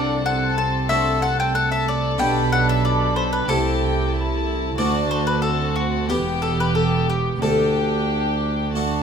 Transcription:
Already playing: C2 C3 D4 A4 D5 F#5
0.25 C4 A4 F#5 A5
0.58 A5
0.89 A3 D4 F#4 A4 E5 A5
1.22 F#5
1.40 G5
1.54 A3 F#5
1.72 E5
1.88 D5
2.18 B1 B2 B3 D4 G4 G5 B5
2.52 F#5
2.69 E5
2.84 D5 B5
3.16 C5
3.33 B4
3.48 C2 C3 A3 E4 G4 A4 A5
3.83 G5
4.14 E4 A5
4.78 D2 A3 D4 F#4 D5 A5
5.11 C5
5.27 B4
5.42 C4 F#4 A4
5.76 F#4
6.09 E1 E2 B3 G4 G5
6.42 A4
6.60 B4
6.74 B3 A4
7.10 G4
7.41 D2 D4 G4 A4 G5
8.75 A3 D4 F#4 A5

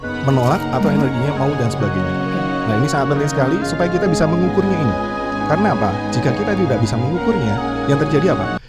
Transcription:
Already playing: C#4 C#5
0.02 F#1 F#2 G#3 A#3 B3 C#4 D#4 A#4 B4 F#5 B5
0.24 C#4
0.47 A#3 D#4 A#4 A#5
0.70 C#4
0.91 C#3 C#4 C#5 F#5
1.13 A#3
1.35 G#3 B3 C#4 F#4 G#4 G#5
1.57 A#3
1.79 C#3 F#3 A#3 F#4 C#5 D#5 F#5
2.25 A#3 D#4
2.47 C#4
2.70 C#3 C#4 D#4 A#4 C#5
2.93 A#3
3.15 D#3 C#4 D#4 F#4 A#4 D#5
3.37 A#3
3.59 G#1 G#2 F3 G#3 B3 C#4 F4 G#4 F5
3.82 C#4
4.03 G#3 D#4 G#4 G#5
4.25 C#4
4.47 G#3 B3 F4 B4 D#5
4.93 C#4 F4
5.16 B3
5.38 G#3 B3 D#4 B4 C#5
5.61 C#4
5.83 D#4 D#5
6.05 C#4
6.26 G#3 C#4 C#5 F5
6.50 B3
6.70 F4 B4
6.94 B3
7.14 A#1 A#2 A#3 C#4 A#4 F#5 A#5
7.39 C#4
7.58 G#3 D#4 G#4 G#5
7.81 C#4
8.02 F#3 C#4 D#4 C#5 F#5
8.24 A#3
8.43 F#3 G#3 F#4 F#5

